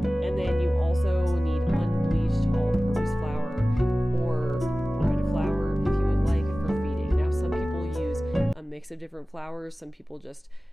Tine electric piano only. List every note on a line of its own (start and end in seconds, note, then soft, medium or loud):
0.00 0.40 D3 medium
0.00 0.41 G3 medium
0.00 0.43 A3 medium
0.00 0.44 D4 medium
1.67 3.74 E3 medium
1.67 3.75 G3 medium
1.71 3.76 B3 medium
1.71 3.77 C#4 medium
5.00 7.07 D3 medium
5.00 7.08 G3 medium
5.05 7.10 A3 medium
5.05 7.11 D4 loud
8.34 8.53 E3 medium
8.34 8.53 G3 medium
8.38 8.53 B3 medium
8.38 8.53 C#4 medium